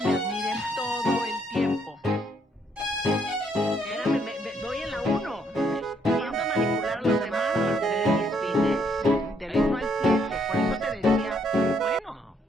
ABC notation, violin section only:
X:1
M:4/4
L:1/16
Q:1/4=120
K:C#m
V:1 name="Violin section"
f2 g2 ^a8- a2 z2 | z6 g4 f e3 d2 | c12 z4 | [K:E] z16 |
z16 | z16 |]